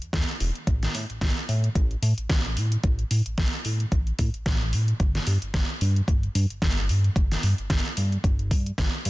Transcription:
0.01 E2, closed hi-hat
0.13 E2, kick, snare, closed hi-hat
0.28 closed hi-hat
0.40 E1, open hi-hat
0.55 closed hi-hat
0.67 A1, kick, closed hi-hat
0.83 snare, closed hi-hat
0.95 A2, open hi-hat
1.10 A1, closed hi-hat
1.21 A1, kick, snare, closed hi-hat
1.37 closed hi-hat
1.49 A2, open hi-hat
1.64 closed hi-hat
1.75 A1, kick, closed hi-hat
1.91 closed hi-hat
2.02 A2, open hi-hat
2.18 A1, closed hi-hat
2.29 A1, kick, snare, closed hi-hat
2.45 closed hi-hat
2.56 A2, open hi-hat
2.72 closed hi-hat
2.83 A1, kick, closed hi-hat
2.99 closed hi-hat
3.11 A2, open hi-hat
3.26 A1, closed hi-hat
3.38 A1, kick, snare, closed hi-hat
3.53 closed hi-hat
3.65 A2, open hi-hat
3.80 closed hi-hat
3.92 A1, kick, closed hi-hat
4.07 closed hi-hat
4.19 A2, kick, open hi-hat
4.34 A1, closed hi-hat
4.46 A1, kick, snare, closed hi-hat
4.61 closed hi-hat
4.73 A2, open hi-hat
4.88 closed hi-hat
5.00 G1, kick, closed hi-hat
5.15 snare, closed hi-hat
5.27 G2, open hi-hat
5.42 G1, closed hi-hat
5.54 G1, kick, snare, closed hi-hat
5.69 closed hi-hat
5.81 G2, open hi-hat
5.96 closed hi-hat
6.08 G1, kick, closed hi-hat
6.23 closed hi-hat
6.35 G2, open hi-hat
6.50 G1, closed hi-hat
6.62 G1, kick, snare, closed hi-hat
6.77 closed hi-hat
6.89 G2, open hi-hat
7.04 closed hi-hat
7.16 G1, kick, closed hi-hat
7.32 snare, open hi-hat
7.43 G2, open hi-hat
7.58 G1, closed hi-hat
7.70 G1, kick, snare, closed hi-hat
7.85 closed hi-hat
7.97 G2, open hi-hat
8.12 closed hi-hat
8.24 G1, kick, closed hi-hat
8.39 closed hi-hat
8.51 G2, kick, open hi-hat
8.66 closed hi-hat
8.78 G1, kick, snare, closed hi-hat
8.93 closed hi-hat
9.05 G2, open hi-hat

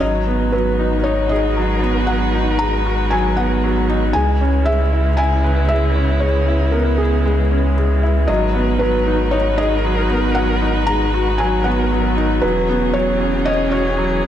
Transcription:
0.00 G#1 F#3 G#3 D#4 F#4 B4 D#5
0.28 B3
0.52 F#3 B4
0.79 D#4
1.04 D#4 C#5
1.29 G#4 D#5
1.57 F#3
1.83 B3
2.07 F#3 F#5
2.34 D#4
2.59 G#3 A#5
2.86 F#4
3.10 F#3 G#5
3.37 B3 F#5
3.64 F#3
3.89 D#4
4.13 C#2 C#3 G#3 B3 E4 G#5
4.41 C#4
4.65 G#3 E5
4.93 E4
5.17 E4 G#5
5.44 B4
5.69 G#3 E5
5.96 C#4
6.20 G#3 C#5
6.48 E4
6.72 B3 A#4
6.98 G#4
7.25 G#3
7.51 C#4
7.78 G#3
8.03 E4
8.28 G#1 F#3 D#4 F#4 B4 D#5
8.55 B3
8.79 F#3 B4
9.07 D#4
9.31 D#4 C#5
9.58 G#4 D#5
9.85 F#3
10.10 B3
10.35 F#3 F#5
10.62 D#4
10.87 G#3 A#5
11.14 F#4
11.38 F#3 G#5
11.64 B3 F#5
11.91 F#3
12.17 D#4
12.42 E1 E3 F#3 C#4 G#4 B4
12.69 B3
12.93 F#3 C#5
13.21 C#4
13.45 C#4 D#5
13.71 F#4 C#5
13.98 F#3
14.24 B3

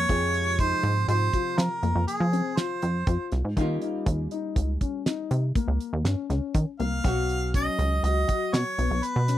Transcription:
Already playing: C#5
0.09 F2 C3 F3 G#3 F4 G#4, kick, closed hi-hat
0.34 closed hi-hat
0.59 D#4 C5, kick, closed hi-hat
0.83 G#2, closed hi-hat
1.08 G#2 F4 C5, closed hi-hat
1.33 F4, kick, closed hi-hat
1.58 F3 A#4, snare, closed hi-hat
1.83 F2 A#3, closed hi-hat
1.95 F2
2.07 G#4, closed hi-hat
2.20 F3
2.33 C4, closed hi-hat
2.57 F4 C5, snare, closed hi-hat
2.82 F2, closed hi-hat
3.07 F2 F4, kick, closed hi-hat
3.32 C2, snare, closed hi-hat
3.45 G#2
3.57 D#2 G3 A#3 C#4 D#4 F4, kick, closed hi-hat
3.82 D#4, closed hi-hat
4.06 D#2, kick, closed hi-hat
4.31 D#4, closed hi-hat
4.56 C#2, kick, closed hi-hat
4.81 C#4, kick, closed hi-hat
5.06 D#4, snare, closed hi-hat
5.31 C3, closed hi-hat
5.55 A#3, kick, closed hi-hat
5.68 C#2
5.80 closed hi-hat
5.93 D#2
6.05 G2 C#4, snare, closed hi-hat
6.30 C#2 C#4, snare, closed hi-hat
6.54 D#3, kick, closed hi-hat
6.79 C2 A#3 F5, closed hi-hat
7.04 B1 F#3 B3 C#4 F#4, kick, closed hi-hat
7.29 closed hi-hat
7.54 C#4 D#5, kick, snare, closed hi-hat
7.79 C#2, closed hi-hat
8.03 C#2 F#4 D#5, closed hi-hat
8.28 F#4, kick, closed hi-hat
8.53 B2 C#5, snare, closed hi-hat
8.78 B1 B3, closed hi-hat
8.91 B1
9.03 B4, closed hi-hat
9.16 B2
9.28 C#4, snare, closed hi-hat

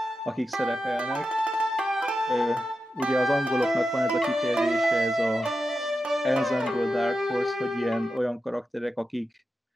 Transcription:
Already playing: A4 A5
0.08 A5
0.53 G4 G5, high woodblock
0.99 G4
1.11 A4 B5
1.16 A5
1.24 A4
1.31 A4
1.39 A4
1.47 A4
1.53 A4
1.60 A4
1.79 G4 G5, high woodblock
1.97 G5
2.01 B4 E6
2.06 A4 B5 D6
2.11 A5
2.40 low woodblock
2.57 A4
2.96 A5
3.00 G4 G5, high woodblock
3.04 G5
3.47 G4
3.62 E4 E5
3.89 D4
4.09 E4
4.22 D4 D5, high woodblock
4.53 E4 E5
4.83 low woodblock
5.44 D4 D5, high woodblock
5.53 E5
5.61 D5
5.69 E5
5.78 D5
5.84 B3
6.05 D4 D5
6.36 B3 B4
6.60 A3
6.66 G3 G4, high woodblock
7.30 low woodblock
7.92 high woodblock

